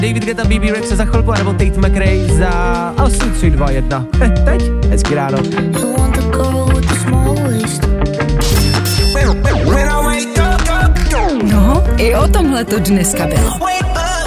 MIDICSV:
0, 0, Header, 1, 7, 480
1, 0, Start_track
1, 0, Tempo, 461538
1, 460, Time_signature, 4, 2, 24, 8
1, 14016, End_track
2, 0, Start_track
2, 0, Title_t, "Soft synth lead"
2, 0, Program_c, 0, 80
2, 461, Note_on_c, 0, 74, 108
2, 912, Note_off_c, 0, 74, 0
2, 2380, Note_on_c, 0, 70, 109
2, 2831, Note_off_c, 0, 70, 0
2, 4301, Note_on_c, 0, 74, 104
2, 4752, Note_off_c, 0, 74, 0
2, 5978, Note_on_c, 0, 72, 82
2, 6207, Note_off_c, 0, 72, 0
2, 6219, Note_on_c, 0, 69, 112
2, 6671, Note_off_c, 0, 69, 0
2, 8138, Note_on_c, 0, 74, 108
2, 8590, Note_off_c, 0, 74, 0
2, 10061, Note_on_c, 0, 70, 113
2, 10512, Note_off_c, 0, 70, 0
2, 11980, Note_on_c, 0, 74, 108
2, 12431, Note_off_c, 0, 74, 0
2, 13656, Note_on_c, 0, 72, 83
2, 13886, Note_off_c, 0, 72, 0
2, 13899, Note_on_c, 0, 69, 115
2, 14016, Note_off_c, 0, 69, 0
2, 14016, End_track
3, 0, Start_track
3, 0, Title_t, "Nylon-string guitar"
3, 0, Program_c, 1, 24
3, 0, Note_on_c, 1, 53, 55
3, 0, Note_on_c, 1, 65, 84
3, 430, Note_off_c, 1, 65, 0
3, 434, Note_off_c, 1, 53, 0
3, 457, Note_on_c, 1, 67, 108
3, 466, Note_on_c, 1, 55, 76
3, 803, Note_off_c, 1, 67, 0
3, 808, Note_off_c, 1, 55, 0
3, 827, Note_on_c, 1, 70, 82
3, 836, Note_on_c, 1, 58, 56
3, 1159, Note_off_c, 1, 70, 0
3, 1163, Note_off_c, 1, 58, 0
3, 1179, Note_on_c, 1, 67, 73
3, 1188, Note_on_c, 1, 55, 65
3, 1368, Note_off_c, 1, 67, 0
3, 1374, Note_off_c, 1, 55, 0
3, 1422, Note_on_c, 1, 65, 95
3, 1431, Note_on_c, 1, 53, 74
3, 1610, Note_off_c, 1, 65, 0
3, 1615, Note_off_c, 1, 53, 0
3, 1661, Note_on_c, 1, 67, 82
3, 1669, Note_on_c, 1, 55, 66
3, 1849, Note_off_c, 1, 67, 0
3, 1854, Note_off_c, 1, 55, 0
3, 1903, Note_on_c, 1, 67, 91
3, 1912, Note_on_c, 1, 55, 68
3, 2091, Note_off_c, 1, 67, 0
3, 2096, Note_off_c, 1, 55, 0
3, 2144, Note_on_c, 1, 62, 78
3, 2153, Note_on_c, 1, 74, 59
3, 2331, Note_off_c, 1, 62, 0
3, 2336, Note_off_c, 1, 74, 0
3, 2382, Note_on_c, 1, 67, 109
3, 2390, Note_on_c, 1, 55, 79
3, 2726, Note_off_c, 1, 67, 0
3, 2731, Note_off_c, 1, 55, 0
3, 2748, Note_on_c, 1, 70, 75
3, 2756, Note_on_c, 1, 58, 63
3, 3079, Note_off_c, 1, 70, 0
3, 3084, Note_off_c, 1, 58, 0
3, 3101, Note_on_c, 1, 67, 81
3, 3109, Note_on_c, 1, 55, 60
3, 3289, Note_off_c, 1, 67, 0
3, 3294, Note_off_c, 1, 55, 0
3, 3341, Note_on_c, 1, 63, 86
3, 3348, Note_on_c, 1, 75, 64
3, 3686, Note_off_c, 1, 63, 0
3, 3690, Note_off_c, 1, 75, 0
3, 3711, Note_on_c, 1, 65, 86
3, 3718, Note_on_c, 1, 53, 59
3, 3798, Note_off_c, 1, 65, 0
3, 3803, Note_off_c, 1, 53, 0
3, 3822, Note_on_c, 1, 63, 75
3, 3830, Note_on_c, 1, 75, 58
3, 4272, Note_off_c, 1, 63, 0
3, 4276, Note_off_c, 1, 75, 0
3, 4300, Note_on_c, 1, 65, 104
3, 4308, Note_on_c, 1, 53, 75
3, 4645, Note_off_c, 1, 65, 0
3, 4649, Note_off_c, 1, 53, 0
3, 4671, Note_on_c, 1, 70, 78
3, 4679, Note_on_c, 1, 58, 60
3, 5001, Note_off_c, 1, 70, 0
3, 5005, Note_off_c, 1, 58, 0
3, 5023, Note_on_c, 1, 67, 74
3, 5031, Note_on_c, 1, 55, 66
3, 5210, Note_off_c, 1, 67, 0
3, 5215, Note_off_c, 1, 55, 0
3, 5258, Note_on_c, 1, 65, 97
3, 5267, Note_on_c, 1, 53, 74
3, 5447, Note_off_c, 1, 65, 0
3, 5453, Note_off_c, 1, 53, 0
3, 5502, Note_on_c, 1, 67, 85
3, 5510, Note_on_c, 1, 55, 70
3, 5690, Note_off_c, 1, 67, 0
3, 5695, Note_off_c, 1, 55, 0
3, 5740, Note_on_c, 1, 67, 86
3, 5749, Note_on_c, 1, 55, 67
3, 5929, Note_off_c, 1, 67, 0
3, 5934, Note_off_c, 1, 55, 0
3, 5980, Note_on_c, 1, 62, 77
3, 5988, Note_on_c, 1, 74, 67
3, 6168, Note_off_c, 1, 62, 0
3, 6173, Note_off_c, 1, 74, 0
3, 6218, Note_on_c, 1, 69, 103
3, 6226, Note_on_c, 1, 57, 88
3, 6564, Note_off_c, 1, 69, 0
3, 6568, Note_off_c, 1, 57, 0
3, 6585, Note_on_c, 1, 72, 74
3, 6593, Note_on_c, 1, 60, 61
3, 6918, Note_off_c, 1, 72, 0
3, 6922, Note_off_c, 1, 60, 0
3, 6940, Note_on_c, 1, 69, 70
3, 6948, Note_on_c, 1, 57, 56
3, 7129, Note_off_c, 1, 69, 0
3, 7133, Note_off_c, 1, 57, 0
3, 7180, Note_on_c, 1, 65, 86
3, 7188, Note_on_c, 1, 53, 64
3, 7525, Note_off_c, 1, 65, 0
3, 7529, Note_off_c, 1, 53, 0
3, 7547, Note_on_c, 1, 67, 82
3, 7554, Note_on_c, 1, 55, 64
3, 7635, Note_off_c, 1, 67, 0
3, 7640, Note_off_c, 1, 55, 0
3, 7658, Note_on_c, 1, 65, 82
3, 7666, Note_on_c, 1, 53, 56
3, 8110, Note_off_c, 1, 65, 0
3, 8114, Note_off_c, 1, 53, 0
3, 8137, Note_on_c, 1, 67, 106
3, 8146, Note_on_c, 1, 55, 77
3, 8484, Note_off_c, 1, 67, 0
3, 8488, Note_off_c, 1, 55, 0
3, 8507, Note_on_c, 1, 70, 84
3, 8515, Note_on_c, 1, 58, 59
3, 8839, Note_off_c, 1, 70, 0
3, 8843, Note_off_c, 1, 58, 0
3, 8859, Note_on_c, 1, 67, 74
3, 8867, Note_on_c, 1, 55, 67
3, 9048, Note_off_c, 1, 67, 0
3, 9053, Note_off_c, 1, 55, 0
3, 9104, Note_on_c, 1, 65, 97
3, 9111, Note_on_c, 1, 53, 77
3, 9291, Note_off_c, 1, 65, 0
3, 9296, Note_off_c, 1, 53, 0
3, 9342, Note_on_c, 1, 67, 83
3, 9350, Note_on_c, 1, 55, 67
3, 9530, Note_off_c, 1, 67, 0
3, 9535, Note_off_c, 1, 55, 0
3, 9584, Note_on_c, 1, 67, 91
3, 9591, Note_on_c, 1, 55, 67
3, 9771, Note_off_c, 1, 67, 0
3, 9775, Note_off_c, 1, 55, 0
3, 9822, Note_on_c, 1, 62, 79
3, 9831, Note_on_c, 1, 74, 59
3, 10010, Note_off_c, 1, 62, 0
3, 10015, Note_off_c, 1, 74, 0
3, 10059, Note_on_c, 1, 67, 110
3, 10067, Note_on_c, 1, 55, 81
3, 10404, Note_off_c, 1, 67, 0
3, 10409, Note_off_c, 1, 55, 0
3, 10426, Note_on_c, 1, 70, 78
3, 10434, Note_on_c, 1, 58, 62
3, 10758, Note_off_c, 1, 70, 0
3, 10762, Note_off_c, 1, 58, 0
3, 10781, Note_on_c, 1, 67, 83
3, 10788, Note_on_c, 1, 55, 60
3, 10969, Note_off_c, 1, 67, 0
3, 10974, Note_off_c, 1, 55, 0
3, 11021, Note_on_c, 1, 63, 88
3, 11029, Note_on_c, 1, 75, 62
3, 11366, Note_off_c, 1, 63, 0
3, 11370, Note_off_c, 1, 75, 0
3, 11388, Note_on_c, 1, 65, 84
3, 11398, Note_on_c, 1, 53, 61
3, 11477, Note_off_c, 1, 65, 0
3, 11482, Note_off_c, 1, 53, 0
3, 11501, Note_on_c, 1, 63, 78
3, 11508, Note_on_c, 1, 75, 58
3, 11952, Note_off_c, 1, 63, 0
3, 11956, Note_off_c, 1, 75, 0
3, 11980, Note_on_c, 1, 65, 102
3, 11989, Note_on_c, 1, 53, 76
3, 12325, Note_off_c, 1, 65, 0
3, 12330, Note_off_c, 1, 53, 0
3, 12350, Note_on_c, 1, 70, 77
3, 12358, Note_on_c, 1, 58, 59
3, 12680, Note_off_c, 1, 70, 0
3, 12685, Note_off_c, 1, 58, 0
3, 12704, Note_on_c, 1, 67, 73
3, 12712, Note_on_c, 1, 55, 68
3, 12891, Note_off_c, 1, 67, 0
3, 12896, Note_off_c, 1, 55, 0
3, 12940, Note_on_c, 1, 65, 97
3, 12949, Note_on_c, 1, 53, 72
3, 13128, Note_off_c, 1, 65, 0
3, 13134, Note_off_c, 1, 53, 0
3, 13180, Note_on_c, 1, 67, 84
3, 13189, Note_on_c, 1, 55, 71
3, 13369, Note_off_c, 1, 67, 0
3, 13374, Note_off_c, 1, 55, 0
3, 13421, Note_on_c, 1, 67, 82
3, 13429, Note_on_c, 1, 55, 70
3, 13609, Note_off_c, 1, 67, 0
3, 13614, Note_off_c, 1, 55, 0
3, 13657, Note_on_c, 1, 62, 81
3, 13666, Note_on_c, 1, 74, 66
3, 13847, Note_off_c, 1, 62, 0
3, 13852, Note_off_c, 1, 74, 0
3, 13899, Note_on_c, 1, 69, 108
3, 13908, Note_on_c, 1, 57, 88
3, 14016, Note_off_c, 1, 57, 0
3, 14016, Note_off_c, 1, 69, 0
3, 14016, End_track
4, 0, Start_track
4, 0, Title_t, "String section"
4, 0, Program_c, 2, 48
4, 13900, Note_on_c, 2, 50, 81
4, 13900, Note_on_c, 2, 60, 73
4, 13900, Note_on_c, 2, 65, 91
4, 14016, Note_off_c, 2, 50, 0
4, 14016, Note_off_c, 2, 60, 0
4, 14016, Note_off_c, 2, 65, 0
4, 14016, End_track
5, 0, Start_track
5, 0, Title_t, "808-style bass"
5, 0, Program_c, 3, 38
5, 0, Note_on_c, 3, 45, 103
5, 201, Note_off_c, 3, 45, 0
5, 460, Note_on_c, 3, 31, 112
5, 691, Note_off_c, 3, 31, 0
5, 940, Note_on_c, 3, 29, 105
5, 1170, Note_off_c, 3, 29, 0
5, 1180, Note_on_c, 3, 43, 101
5, 1641, Note_off_c, 3, 43, 0
5, 1659, Note_on_c, 3, 31, 106
5, 1890, Note_off_c, 3, 31, 0
5, 1900, Note_on_c, 3, 31, 101
5, 2130, Note_off_c, 3, 31, 0
5, 2139, Note_on_c, 3, 43, 103
5, 2370, Note_off_c, 3, 43, 0
5, 2380, Note_on_c, 3, 27, 110
5, 2841, Note_off_c, 3, 27, 0
5, 3101, Note_on_c, 3, 27, 98
5, 3561, Note_off_c, 3, 27, 0
5, 3579, Note_on_c, 3, 27, 104
5, 4040, Note_off_c, 3, 27, 0
5, 4301, Note_on_c, 3, 34, 110
5, 4531, Note_off_c, 3, 34, 0
5, 4541, Note_on_c, 3, 34, 106
5, 4771, Note_off_c, 3, 34, 0
5, 4779, Note_on_c, 3, 34, 110
5, 5010, Note_off_c, 3, 34, 0
5, 5021, Note_on_c, 3, 34, 103
5, 5251, Note_off_c, 3, 34, 0
5, 6220, Note_on_c, 3, 38, 104
5, 6700, Note_on_c, 3, 41, 99
5, 6716, Note_off_c, 3, 38, 0
5, 6928, Note_off_c, 3, 41, 0
5, 6940, Note_on_c, 3, 38, 109
5, 7181, Note_on_c, 3, 45, 97
5, 7196, Note_off_c, 3, 38, 0
5, 7408, Note_off_c, 3, 45, 0
5, 7420, Note_on_c, 3, 45, 104
5, 7881, Note_off_c, 3, 45, 0
5, 8140, Note_on_c, 3, 31, 107
5, 8370, Note_off_c, 3, 31, 0
5, 8621, Note_on_c, 3, 29, 107
5, 8851, Note_off_c, 3, 29, 0
5, 8860, Note_on_c, 3, 43, 104
5, 9321, Note_off_c, 3, 43, 0
5, 9340, Note_on_c, 3, 31, 102
5, 9570, Note_off_c, 3, 31, 0
5, 9580, Note_on_c, 3, 31, 102
5, 9810, Note_off_c, 3, 31, 0
5, 9819, Note_on_c, 3, 43, 102
5, 10050, Note_off_c, 3, 43, 0
5, 10060, Note_on_c, 3, 27, 112
5, 10521, Note_off_c, 3, 27, 0
5, 10780, Note_on_c, 3, 27, 102
5, 11241, Note_off_c, 3, 27, 0
5, 11259, Note_on_c, 3, 27, 107
5, 11720, Note_off_c, 3, 27, 0
5, 11979, Note_on_c, 3, 34, 109
5, 12210, Note_off_c, 3, 34, 0
5, 12220, Note_on_c, 3, 34, 102
5, 12451, Note_off_c, 3, 34, 0
5, 12460, Note_on_c, 3, 34, 103
5, 12690, Note_off_c, 3, 34, 0
5, 12700, Note_on_c, 3, 34, 101
5, 12930, Note_off_c, 3, 34, 0
5, 13900, Note_on_c, 3, 38, 106
5, 14016, Note_off_c, 3, 38, 0
5, 14016, End_track
6, 0, Start_track
6, 0, Title_t, "Impact"
6, 0, Program_c, 4, 103
6, 0, Note_on_c, 4, 60, 86
6, 460, Note_off_c, 4, 60, 0
6, 14016, End_track
7, 0, Start_track
7, 0, Title_t, "Drums"
7, 223, Note_on_c, 9, 42, 81
7, 327, Note_off_c, 9, 42, 0
7, 459, Note_on_c, 9, 42, 82
7, 460, Note_on_c, 9, 36, 122
7, 563, Note_off_c, 9, 42, 0
7, 564, Note_off_c, 9, 36, 0
7, 700, Note_on_c, 9, 42, 63
7, 780, Note_off_c, 9, 42, 0
7, 780, Note_on_c, 9, 42, 67
7, 860, Note_off_c, 9, 42, 0
7, 860, Note_on_c, 9, 42, 67
7, 939, Note_off_c, 9, 42, 0
7, 939, Note_on_c, 9, 42, 80
7, 1043, Note_off_c, 9, 42, 0
7, 1179, Note_on_c, 9, 42, 66
7, 1181, Note_on_c, 9, 36, 98
7, 1283, Note_off_c, 9, 42, 0
7, 1285, Note_off_c, 9, 36, 0
7, 1420, Note_on_c, 9, 39, 115
7, 1421, Note_on_c, 9, 42, 88
7, 1524, Note_off_c, 9, 39, 0
7, 1525, Note_off_c, 9, 42, 0
7, 1659, Note_on_c, 9, 36, 100
7, 1659, Note_on_c, 9, 42, 74
7, 1763, Note_off_c, 9, 36, 0
7, 1763, Note_off_c, 9, 42, 0
7, 1898, Note_on_c, 9, 42, 75
7, 1900, Note_on_c, 9, 36, 96
7, 2002, Note_off_c, 9, 42, 0
7, 2004, Note_off_c, 9, 36, 0
7, 2139, Note_on_c, 9, 36, 81
7, 2143, Note_on_c, 9, 46, 59
7, 2243, Note_off_c, 9, 36, 0
7, 2247, Note_off_c, 9, 46, 0
7, 2379, Note_on_c, 9, 42, 78
7, 2380, Note_on_c, 9, 36, 120
7, 2483, Note_off_c, 9, 42, 0
7, 2484, Note_off_c, 9, 36, 0
7, 2616, Note_on_c, 9, 42, 76
7, 2720, Note_off_c, 9, 42, 0
7, 2859, Note_on_c, 9, 42, 77
7, 2963, Note_off_c, 9, 42, 0
7, 3100, Note_on_c, 9, 36, 95
7, 3100, Note_on_c, 9, 42, 42
7, 3100, Note_on_c, 9, 46, 52
7, 3180, Note_off_c, 9, 42, 0
7, 3180, Note_on_c, 9, 42, 55
7, 3204, Note_off_c, 9, 36, 0
7, 3204, Note_off_c, 9, 46, 0
7, 3260, Note_off_c, 9, 42, 0
7, 3260, Note_on_c, 9, 42, 73
7, 3340, Note_on_c, 9, 39, 111
7, 3342, Note_off_c, 9, 42, 0
7, 3342, Note_on_c, 9, 42, 87
7, 3444, Note_off_c, 9, 39, 0
7, 3446, Note_off_c, 9, 42, 0
7, 3579, Note_on_c, 9, 36, 104
7, 3683, Note_off_c, 9, 36, 0
7, 3819, Note_on_c, 9, 42, 74
7, 3923, Note_off_c, 9, 42, 0
7, 4064, Note_on_c, 9, 42, 81
7, 4168, Note_off_c, 9, 42, 0
7, 4300, Note_on_c, 9, 36, 122
7, 4300, Note_on_c, 9, 42, 82
7, 4404, Note_off_c, 9, 36, 0
7, 4404, Note_off_c, 9, 42, 0
7, 4537, Note_on_c, 9, 42, 78
7, 4541, Note_on_c, 9, 36, 92
7, 4641, Note_off_c, 9, 42, 0
7, 4645, Note_off_c, 9, 36, 0
7, 4779, Note_on_c, 9, 42, 79
7, 4883, Note_off_c, 9, 42, 0
7, 5020, Note_on_c, 9, 36, 97
7, 5020, Note_on_c, 9, 42, 67
7, 5124, Note_off_c, 9, 36, 0
7, 5124, Note_off_c, 9, 42, 0
7, 5259, Note_on_c, 9, 39, 112
7, 5260, Note_on_c, 9, 42, 88
7, 5363, Note_off_c, 9, 39, 0
7, 5364, Note_off_c, 9, 42, 0
7, 5500, Note_on_c, 9, 42, 46
7, 5580, Note_off_c, 9, 42, 0
7, 5580, Note_on_c, 9, 42, 63
7, 5660, Note_off_c, 9, 42, 0
7, 5660, Note_on_c, 9, 42, 76
7, 5738, Note_off_c, 9, 42, 0
7, 5738, Note_on_c, 9, 42, 75
7, 5842, Note_off_c, 9, 42, 0
7, 6219, Note_on_c, 9, 42, 81
7, 6220, Note_on_c, 9, 36, 122
7, 6323, Note_off_c, 9, 42, 0
7, 6324, Note_off_c, 9, 36, 0
7, 6456, Note_on_c, 9, 42, 75
7, 6560, Note_off_c, 9, 42, 0
7, 6698, Note_on_c, 9, 42, 79
7, 6802, Note_off_c, 9, 42, 0
7, 6939, Note_on_c, 9, 46, 51
7, 6940, Note_on_c, 9, 36, 96
7, 6940, Note_on_c, 9, 42, 41
7, 7020, Note_off_c, 9, 42, 0
7, 7020, Note_on_c, 9, 42, 57
7, 7043, Note_off_c, 9, 46, 0
7, 7044, Note_off_c, 9, 36, 0
7, 7100, Note_off_c, 9, 42, 0
7, 7100, Note_on_c, 9, 42, 73
7, 7180, Note_on_c, 9, 39, 109
7, 7181, Note_off_c, 9, 42, 0
7, 7181, Note_on_c, 9, 42, 87
7, 7284, Note_off_c, 9, 39, 0
7, 7285, Note_off_c, 9, 42, 0
7, 7419, Note_on_c, 9, 36, 103
7, 7523, Note_off_c, 9, 36, 0
7, 7658, Note_on_c, 9, 42, 72
7, 7762, Note_off_c, 9, 42, 0
7, 7903, Note_on_c, 9, 42, 84
7, 8007, Note_off_c, 9, 42, 0
7, 8140, Note_on_c, 9, 36, 119
7, 8140, Note_on_c, 9, 42, 78
7, 8244, Note_off_c, 9, 36, 0
7, 8244, Note_off_c, 9, 42, 0
7, 8380, Note_on_c, 9, 42, 67
7, 8461, Note_off_c, 9, 42, 0
7, 8461, Note_on_c, 9, 42, 65
7, 8540, Note_off_c, 9, 42, 0
7, 8540, Note_on_c, 9, 42, 66
7, 8619, Note_off_c, 9, 42, 0
7, 8619, Note_on_c, 9, 42, 79
7, 8723, Note_off_c, 9, 42, 0
7, 8860, Note_on_c, 9, 36, 97
7, 8860, Note_on_c, 9, 42, 66
7, 8964, Note_off_c, 9, 36, 0
7, 8964, Note_off_c, 9, 42, 0
7, 9100, Note_on_c, 9, 39, 117
7, 9101, Note_on_c, 9, 42, 83
7, 9204, Note_off_c, 9, 39, 0
7, 9205, Note_off_c, 9, 42, 0
7, 9340, Note_on_c, 9, 36, 101
7, 9340, Note_on_c, 9, 42, 76
7, 9444, Note_off_c, 9, 36, 0
7, 9444, Note_off_c, 9, 42, 0
7, 9578, Note_on_c, 9, 42, 72
7, 9580, Note_on_c, 9, 36, 101
7, 9682, Note_off_c, 9, 42, 0
7, 9684, Note_off_c, 9, 36, 0
7, 9820, Note_on_c, 9, 36, 81
7, 9823, Note_on_c, 9, 46, 60
7, 9924, Note_off_c, 9, 36, 0
7, 9927, Note_off_c, 9, 46, 0
7, 10059, Note_on_c, 9, 42, 79
7, 10060, Note_on_c, 9, 36, 120
7, 10163, Note_off_c, 9, 42, 0
7, 10164, Note_off_c, 9, 36, 0
7, 10297, Note_on_c, 9, 42, 77
7, 10401, Note_off_c, 9, 42, 0
7, 10539, Note_on_c, 9, 42, 79
7, 10643, Note_off_c, 9, 42, 0
7, 10780, Note_on_c, 9, 36, 99
7, 10780, Note_on_c, 9, 42, 43
7, 10780, Note_on_c, 9, 46, 52
7, 10860, Note_off_c, 9, 42, 0
7, 10860, Note_on_c, 9, 42, 56
7, 10884, Note_off_c, 9, 36, 0
7, 10884, Note_off_c, 9, 46, 0
7, 10941, Note_off_c, 9, 42, 0
7, 10941, Note_on_c, 9, 42, 71
7, 11020, Note_on_c, 9, 39, 117
7, 11021, Note_off_c, 9, 42, 0
7, 11021, Note_on_c, 9, 42, 86
7, 11124, Note_off_c, 9, 39, 0
7, 11125, Note_off_c, 9, 42, 0
7, 11259, Note_on_c, 9, 36, 102
7, 11363, Note_off_c, 9, 36, 0
7, 11498, Note_on_c, 9, 42, 75
7, 11602, Note_off_c, 9, 42, 0
7, 11743, Note_on_c, 9, 42, 82
7, 11847, Note_off_c, 9, 42, 0
7, 11979, Note_on_c, 9, 42, 80
7, 11980, Note_on_c, 9, 36, 122
7, 12083, Note_off_c, 9, 42, 0
7, 12084, Note_off_c, 9, 36, 0
7, 12217, Note_on_c, 9, 42, 78
7, 12220, Note_on_c, 9, 36, 89
7, 12321, Note_off_c, 9, 42, 0
7, 12324, Note_off_c, 9, 36, 0
7, 12459, Note_on_c, 9, 42, 74
7, 12563, Note_off_c, 9, 42, 0
7, 12700, Note_on_c, 9, 36, 98
7, 12700, Note_on_c, 9, 42, 66
7, 12804, Note_off_c, 9, 36, 0
7, 12804, Note_off_c, 9, 42, 0
7, 13900, Note_on_c, 9, 36, 125
7, 13900, Note_on_c, 9, 42, 81
7, 14004, Note_off_c, 9, 36, 0
7, 14004, Note_off_c, 9, 42, 0
7, 14016, End_track
0, 0, End_of_file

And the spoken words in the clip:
David Geta, BB Rex za chvilku, anebo Tate McRae za asi 3, 2, 1. Heh, teď? Hezky ráno. No, i o tomhle to dneska bylo.